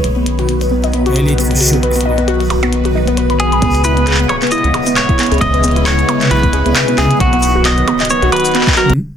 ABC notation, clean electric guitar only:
X:1
M:4/4
L:1/8
Q:"Swing 16ths" 1/4=134
K:C#m
V:1 name="Clean electric guitar"
z8 | z6 z G- | G B2 c d2 c2 | d2 c2 B3 G |
F2 d2 c B2 ^A |]